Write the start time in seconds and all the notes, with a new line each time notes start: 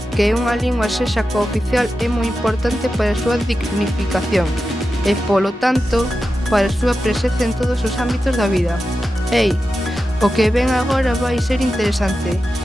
Already playing: B1 C#3 F#3 B3 D#4 F#4 B4, riser
0.01 closed hi-hat, shaker
0.12 B1 B2 B3 C#4 D#4 F#4 B4 C#5 F#5, kick, snare, closed hi-hat, shaker
0.25 closed hi-hat, shaker
0.36 open hi-hat, shaker
0.47 B1 B2 B3 C#4 D#4 F#4 B4 C#5 G#5, closed hi-hat, shaker
0.60 kick, closed hi-hat, shaker
0.72 closed hi-hat, shaker
0.82 B1 B2 B3 C#4 D#4 F#4 G#4 C#5 G#5, snare, open hi-hat, shaker
0.95 closed hi-hat, shaker
1.07 kick, snare, closed hi-hat, shaker
1.18 B1 B3 D#4 F#4 C#5 G#5, closed hi-hat, shaker
1.30 open hi-hat, shaker
1.42 snare, closed hi-hat, shaker
1.53 kick, closed hi-hat, shaker
1.65 B1 B3 D#4 F#4 C#5 F#5, closed hi-hat, shaker
1.77 snare, open hi-hat, shaker
1.89 closed hi-hat, shaker
2.00 D#2 A#2 D#3 A#3 D#4 F#4 A#4 D#5 F#5, kick, snare, closed hi-hat, shaker
2.12 closed hi-hat, shaker
2.24 snare, open hi-hat, shaker
2.35 D#2 D#3 A#3 D#4 F#4 A#4 D#5 G#5, closed hi-hat, shaker
2.47 kick, snare, closed hi-hat, shaker
2.59 closed hi-hat, shaker
2.70 D#2 D#3 A#3 D#4 F#4 A#4 D#5 G#5, snare, open hi-hat, shaker
2.82 closed hi-hat, shaker
2.94 D#2 D#3 A#3 D#4 F#4 A#4 F#5, kick, snare, closed hi-hat, shaker
3.06 closed hi-hat, shaker
3.18 snare, open hi-hat, shaker
3.29 D#2 D#3 A#3 D#4 F#4 A#4 D#5 G#5, closed hi-hat, shaker
3.41 kick, snare, closed hi-hat, shaker
3.53 closed hi-hat, shaker
3.63 D#2 D#3 A#3 D#4 F#4 A#4 D#5 G#5, snare, open hi-hat, shaker
3.76 closed hi-hat, shaker
3.87 D#2 D#3 A#3 D#4 F#4 A#4 D#5 F#5, kick, snare, closed hi-hat, shaker
4.00 snare, closed hi-hat, shaker
4.11 snare, open hi-hat, shaker
4.22 D#2 D#3 A#3 D#4 F#4 A#4 D#5 G#5, snare, closed hi-hat, shaker
4.34 D#2 D#3 A#3 D#4 F#4 A#4 D#5 F#5, kick, snare, closed hi-hat, shaker
4.46 snare, closed hi-hat, shaker
4.58 snare, open hi-hat, shaker
4.69 D#2 D#3 A#3 D#4 F#4 A#4 D#5 G#5, snare, closed hi-hat, shaker
4.81 D#2 D#3 A#3 D#4 F#4 A#4 D#5 F#5, kick, snare, closed hi-hat, shaker
4.93 snare, closed hi-hat, shaker
5.04 D#2 D#3 A#3 D#4 F#4 A#4 D#5 F#5, snare, open hi-hat, shaker
5.17 snare, closed hi-hat, shaker
5.75 B1 C#3 F#3 B3 D#4 F#4 C#5 F#5 F#6, kick, closed hi-hat, crash, impact, shaker
5.87 closed hi-hat, shaker
5.99 open hi-hat, shaker
6.11 B1 B3 D#4 F#4 C#5 G#5 G#6, closed hi-hat, shaker
6.22 kick, clap, closed hi-hat, shaker
6.34 closed hi-hat, shaker
6.46 B1 B3 D#4 F#4 C#5 G#5 G#6, open hi-hat, shaker
6.57 closed hi-hat, shaker
6.69 kick, closed hi-hat, shaker
6.81 B1 B3 D#4 F#4 C#5 G#5 G#6, closed hi-hat, shaker
6.93 open hi-hat, shaker
7.04 closed hi-hat, shaker
7.16 kick, clap, closed hi-hat, shaker
7.28 B1 B3 D#4 F#4 C#5 F#5 F#6, closed hi-hat, shaker
7.39 open hi-hat, shaker
7.51 closed hi-hat, shaker
7.63 B1 B3 D#4 F#4 C#5 F#5 F#6, kick, closed hi-hat, shaker
7.75 closed hi-hat, shaker
7.86 open hi-hat, shaker
7.98 B1 B3 D#4 F#4 C#5 G#5 G#6, closed hi-hat, shaker
8.10 kick, clap, closed hi-hat, shaker
8.22 closed hi-hat, shaker
8.33 B1 B3 D#4 F#4 C#5 G#5 G#6, open hi-hat, shaker
8.45 closed hi-hat, shaker
8.57 kick, closed hi-hat, shaker
8.68 B1 B3 D#4 F#4 C#5 G#5 G#6, closed hi-hat, shaker
8.80 open hi-hat, shaker
8.92 closed hi-hat, shaker
9.04 kick, clap, closed hi-hat, shaker
9.15 B1 B3 D#4 F#4 C#5 F#5 F#6, closed hi-hat, shaker
9.27 open hi-hat, shaker
9.39 closed hi-hat, shaker
9.50 D#2 A#2 D#3 A#3 D#4 F#4 D#5 F#5 F#6, kick, closed hi-hat, shaker
9.62 closed hi-hat, shaker
9.74 open hi-hat, shaker
9.86 D#2 A#3 D#4 F#4 D#5 G#5 G#6, closed hi-hat, shaker
9.97 kick, clap, closed hi-hat, shaker
10.09 closed hi-hat, shaker
10.21 D#2 A#3 D#4 F#4 D#5 G#5 G#6, open hi-hat, shaker
10.33 closed hi-hat, shaker
10.44 kick, closed hi-hat, shaker
10.56 D#2 A#3 D#4 F#4 D#5 G#5 G#6, closed hi-hat, shaker
10.68 open hi-hat, shaker
10.79 closed hi-hat, shaker
10.91 kick, clap, closed hi-hat, shaker
11.03 D#2 A#3 D#4 F#4 D#5 F#5 F#6, closed hi-hat, shaker
11.15 open hi-hat, shaker
11.26 closed hi-hat, shaker
11.38 D#2 A#3 D#4 F#4 D#5 F#5 F#6, kick, closed hi-hat, shaker
11.50 closed hi-hat, shaker
11.61 open hi-hat, shaker
11.73 D#2 A#3 D#4 F#4 D#5 G#5 G#6, closed hi-hat, shaker
11.85 kick, clap, closed hi-hat, shaker
11.96 closed hi-hat, shaker
12.08 D#2 A#3 D#4 F#4 D#5 G#5 G#6, open hi-hat, shaker
12.20 closed hi-hat, shaker
12.32 kick, closed hi-hat, shaker
12.43 D#2 A#3 D#4 F#4 D#5 G#5 G#6, closed hi-hat, shaker
12.55 open hi-hat, shaker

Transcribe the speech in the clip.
que unha lingua sexa cooficial é moi importante para a súa dignificación, e, polo tanto, para a súa presenza en todos os ámbitos da vida. Ei, o que ven agora vai ser interesante.